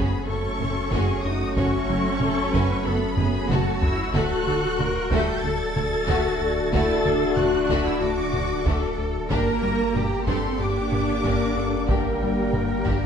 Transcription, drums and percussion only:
0.60 taiko mid medium
0.92 taiko medium
1.57 taiko medium
2.21 taiko mid medium
2.53 taiko medium
3.18 taiko low-mid medium
3.50 taiko mid medium
3.82 taiko low loud
4.14 taiko loud
4.79 taiko mid medium
5.11 taiko medium
5.76 taiko mid medium
6.08 taiko medium
6.72 taiko loud
7.37 taiko mid medium
7.69 taiko medium
8.33 taiko mid medium
8.66 taiko medium
9.30 taiko loud
9.95 taiko mid medium
10.27 taiko medium
10.92 taiko mid medium
11.24 taiko medium
11.89 taiko loud
12.53 taiko mid medium
12.86 taiko medium

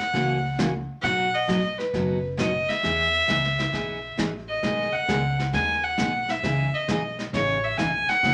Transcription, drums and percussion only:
0.14 brush sweep soft
0.14 kick soft
0.14 snare soft
0.59 kick soft
0.59 snare medium
0.59 hi-hat pedal medium
1.04 brush sweep medium
1.04 kick soft
1.04 snare soft
1.49 kick soft
1.49 snare medium
1.49 hi-hat pedal medium
1.79 snare soft
1.94 brush sweep soft
1.94 kick soft
1.94 snare soft
2.39 kick soft
2.39 snare medium
2.39 hi-hat pedal medium
2.69 snare soft
2.83 brush sweep soft
2.83 kick soft
2.83 snare soft
3.29 kick soft
3.29 snare medium
3.29 hi-hat pedal soft
3.44 snare soft
3.59 snare soft
3.73 brush sweep soft
3.73 kick soft
3.73 snare soft
4.18 kick soft
4.18 snare medium
4.18 hi-hat pedal medium
4.63 brush sweep medium
4.63 kick soft
4.63 snare soft
5.09 kick soft
5.09 snare medium
5.09 hi-hat pedal medium
5.39 snare soft
5.53 brush sweep soft
5.53 kick soft
5.53 snare soft
5.98 kick soft
5.98 snare medium
5.98 hi-hat pedal medium
6.28 snare soft
6.43 brush sweep medium
6.43 kick soft
6.43 snare soft
6.88 kick soft
6.88 snare medium
6.88 hi-hat pedal medium
7.19 snare soft
7.33 brush sweep soft
7.33 kick soft
7.33 snare soft
7.78 kick soft
7.78 snare medium
7.78 hi-hat pedal medium
8.09 snare soft
8.23 brush sweep medium
8.23 kick soft
8.23 snare soft

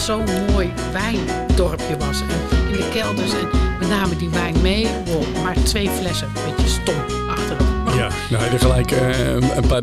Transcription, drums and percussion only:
0.27 closed hi-hat medium
0.27 cabasa medium
0.48 kick loud
0.48 snare loud
0.48 closed hi-hat medium
0.48 cabasa soft
0.77 closed hi-hat medium
0.77 cabasa medium
0.99 closed hi-hat medium
0.99 cabasa medium
1.14 snare medium
1.27 closed hi-hat medium
1.27 cabasa medium
1.49 kick loud
1.49 snare loud
1.49 closed hi-hat medium
1.49 cabasa medium
1.78 closed hi-hat medium
1.78 cabasa medium
2.00 closed hi-hat medium
2.00 cabasa medium
2.30 closed hi-hat medium
2.30 cabasa medium
2.51 kick loud
2.51 snare loud
2.51 closed hi-hat medium
2.51 cabasa soft
2.81 closed hi-hat medium
2.81 cabasa loud
3.03 closed hi-hat medium
3.03 cabasa medium
3.17 snare medium
3.31 closed hi-hat medium
3.31 cabasa medium
3.53 kick loud
3.53 snare loud
3.53 closed hi-hat medium
3.53 cabasa medium
3.83 closed hi-hat medium
3.83 cabasa medium
4.05 closed hi-hat medium
4.05 cabasa medium
4.33 closed hi-hat medium
4.33 cabasa medium
4.55 kick loud
4.55 snare loud
4.55 closed hi-hat medium
4.55 cabasa soft
4.84 closed hi-hat loud
4.84 cabasa medium
5.06 closed hi-hat medium
5.06 cabasa medium
5.20 snare medium
5.35 closed hi-hat medium
5.35 cabasa medium
5.56 kick loud
5.56 snare loud
5.56 closed hi-hat medium
5.56 cabasa medium
5.85 open hi-hat medium
5.85 cabasa medium
6.07 closed hi-hat medium
6.07 cabasa medium
6.35 closed hi-hat medium
6.35 cabasa medium
6.58 kick loud
6.58 snare loud
6.58 closed hi-hat medium
6.58 cabasa soft
6.87 closed hi-hat medium
6.87 cabasa medium
7.08 closed hi-hat medium
7.08 cabasa medium
7.37 closed hi-hat medium
7.37 cabasa medium
7.60 kick loud
7.60 snare loud
7.60 closed hi-hat medium
7.60 cabasa medium
7.88 closed hi-hat medium
7.88 cabasa medium
8.10 closed hi-hat medium
8.10 cabasa medium
8.39 closed hi-hat medium
8.39 cabasa medium
8.61 kick loud
8.61 snare loud
8.61 closed hi-hat medium
8.61 cabasa soft
8.91 closed hi-hat medium
8.91 cabasa loud
9.13 closed hi-hat medium
9.13 cabasa medium
9.41 closed hi-hat medium
9.41 cabasa medium
9.63 kick loud
9.63 snare loud
9.63 closed hi-hat medium
9.63 cabasa medium

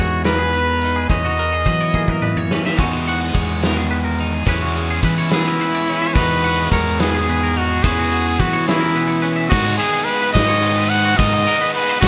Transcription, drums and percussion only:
0.24 snare loud
0.24 closed hi-hat medium
0.53 closed hi-hat medium
0.81 closed hi-hat medium
1.09 kick loud
1.09 closed hi-hat medium
1.37 closed hi-hat medium
1.65 kick medium
1.65 closed hi-hat medium
1.94 kick soft
2.08 kick medium
2.22 mid tom medium
2.36 mid tom medium
2.51 snare medium
2.66 snare medium
2.79 kick loud
2.79 closed hi-hat medium
3.07 closed hi-hat medium
3.34 kick medium
3.34 closed hi-hat medium
3.62 snare loud
3.62 closed hi-hat medium
3.90 closed hi-hat medium
4.18 closed hi-hat medium
4.46 kick medium
4.46 closed hi-hat medium
4.76 closed hi-hat medium
5.03 kick medium
5.03 closed hi-hat medium
5.30 snare loud
5.30 closed hi-hat medium
5.60 closed hi-hat medium
5.87 closed hi-hat medium
6.16 kick loud
6.16 closed hi-hat medium
6.44 closed hi-hat medium
6.72 kick medium
6.72 closed hi-hat medium
6.99 snare loud
6.99 closed hi-hat medium
7.28 closed hi-hat medium
7.56 closed hi-hat medium
7.84 kick loud
7.84 closed hi-hat medium
8.12 closed hi-hat medium
8.40 kick medium
8.40 closed hi-hat medium
8.68 snare medium
8.68 closed hi-hat medium
8.96 closed hi-hat medium
9.24 closed hi-hat medium
9.52 kick loud
9.52 crash loud
9.80 ride medium
10.07 ride medium
10.35 kick medium
10.35 snare loud
10.35 ride loud
10.63 ride medium
10.91 ride medium
11.19 kick loud
11.19 ride loud
11.47 ride medium
11.75 ride medium
12.03 kick medium
12.03 snare loud
12.03 ride loud

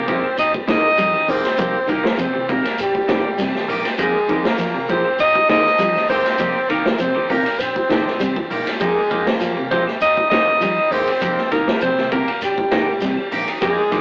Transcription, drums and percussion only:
0.08 kick medium
0.08 ride bell medium
0.08 low conga medium
0.08 shekere soft
0.24 claves medium
0.38 ride bell medium
0.38 high conga soft
0.38 shekere medium
0.54 kick medium
0.67 kick medium
0.67 snare medium
0.67 ride bell medium
0.67 high conga loud
0.67 claves medium
0.67 shekere soft
0.84 low conga medium
0.98 ride bell soft
0.98 high conga medium
0.98 shekere medium
1.13 high conga medium
1.13 claves medium
1.28 open hi-hat medium
1.28 high conga medium
1.28 low conga medium
1.28 shekere soft
1.45 snare soft
1.45 ride bell medium
1.57 kick loud
1.57 ride bell medium
1.57 claves medium
1.57 shekere loud
1.88 kick medium
1.88 ride bell medium
1.88 shekere soft
2.03 snare medium
2.03 high conga loud
2.18 ride bell medium
2.18 high conga soft
2.18 claves medium
2.18 shekere medium
2.35 high conga medium
2.49 kick medium
2.49 ride bell medium
2.49 low conga medium
2.49 shekere soft
2.64 snare soft
2.64 ride bell medium
2.64 claves medium
2.78 ride bell medium
2.78 shekere medium
2.95 kick medium
3.08 kick medium
3.08 snare medium
3.08 ride bell medium
3.08 high conga loud
3.08 claves medium
3.08 shekere soft
3.26 low conga medium
3.38 snare soft
3.38 ride bell medium
3.38 high conga medium
3.38 shekere loud
3.54 snare soft
3.54 high conga medium
3.54 claves medium
3.68 open hi-hat medium
3.68 low conga medium
3.68 shekere soft
3.85 snare soft
3.85 ride bell medium
3.98 kick loud
3.98 ride bell medium
3.98 claves medium
3.98 shekere loud
4.29 kick medium
4.29 ride bell medium
4.29 shekere soft
4.45 snare medium
4.45 ride bell medium
4.45 high conga loud
4.58 snare soft
4.58 ride bell medium
4.58 high conga soft
4.58 claves medium
4.58 shekere medium
4.76 high conga medium
4.88 kick medium
4.88 ride bell medium
4.88 low conga medium
4.88 shekere soft
5.04 claves medium
5.19 ride bell medium
5.19 high conga soft
5.19 shekere medium
5.35 kick medium
5.48 kick medium
5.48 snare medium
5.48 ride bell medium
5.48 high conga loud
5.48 claves medium
5.48 shekere soft
5.66 snare soft
5.78 ride bell medium
5.78 high conga medium
5.78 shekere loud
5.95 snare soft
5.95 high conga medium
5.95 claves medium
6.08 open hi-hat medium
6.08 low conga medium
6.08 shekere soft
6.26 snare soft
6.26 ride bell medium
6.38 kick loud
6.38 ride bell medium
6.38 claves medium
6.38 shekere medium
6.69 ride bell medium
6.69 shekere soft
6.86 snare medium
6.86 high conga medium
6.98 ride bell medium
6.98 high conga soft
6.98 claves medium
6.98 shekere loud
7.16 high conga medium
7.29 kick medium
7.29 open hi-hat medium
7.29 low conga loud
7.29 shekere soft
7.45 ride bell medium
7.45 claves medium
7.59 ride bell medium
7.59 high conga soft
7.59 shekere medium
7.76 kick medium
7.90 kick medium
7.90 snare medium
7.90 ride bell medium
7.90 high conga loud
7.90 claves medium
7.90 shekere soft
8.07 snare soft
8.07 low conga medium
8.20 ride bell medium
8.20 high conga medium
8.20 shekere loud
8.36 kick medium
8.36 high conga medium
8.36 claves medium
8.50 open hi-hat medium
8.50 low conga medium
8.50 shekere soft
8.67 snare soft
8.67 ride bell medium
8.80 kick loud
8.80 ride bell medium
8.80 claves medium
8.80 shekere loud
9.10 kick medium
9.10 ride bell medium
9.10 shekere soft
9.27 snare medium
9.27 ride bell medium
9.27 high conga loud
9.40 snare soft
9.40 ride bell medium
9.40 high conga soft
9.40 claves medium
9.40 shekere medium
9.57 high conga medium
9.71 kick medium
9.71 ride bell medium
9.71 low conga loud
9.71 shekere soft
9.87 snare soft
9.87 claves medium
10.01 ride bell medium
10.01 high conga soft
10.01 shekere medium
10.17 kick medium
10.31 kick medium
10.31 snare medium
10.31 ride bell medium
10.31 high conga loud
10.31 claves medium
10.31 shekere soft
10.48 low conga medium
10.61 ride bell medium
10.61 high conga medium
10.61 shekere loud
10.78 claves medium
10.92 open hi-hat medium
10.92 high conga medium
10.92 low conga medium
10.92 shekere soft
11.07 ride bell medium
11.21 kick loud
11.21 ride bell medium
11.21 claves medium
11.21 shekere loud
11.38 snare soft
11.51 kick medium
11.51 snare soft
11.51 ride bell medium
11.51 shekere soft
11.68 snare medium
11.68 high conga medium
11.81 ride bell medium
11.81 high conga soft
11.81 claves medium
11.81 shekere medium
11.98 snare soft
11.98 high conga medium
12.12 kick medium
12.12 ride bell medium
12.12 low conga medium
12.12 shekere soft
12.28 ride bell medium
12.28 claves medium
12.41 ride bell medium
12.41 high conga soft
12.41 shekere loud
12.58 kick medium
12.71 kick medium
12.71 snare medium
12.71 ride bell medium
12.71 high conga loud
12.71 claves medium
12.71 shekere soft
12.88 low conga medium
13.01 snare soft
13.01 ride bell medium
13.01 high conga medium
13.01 shekere loud
13.17 claves medium
13.31 open hi-hat medium
13.31 high conga medium
13.31 low conga medium
13.31 shekere soft
13.48 ride bell medium
13.62 kick loud
13.62 ride bell medium
13.62 claves medium
13.62 shekere loud
13.92 kick medium
13.92 snare soft
13.92 ride bell medium
13.92 shekere soft

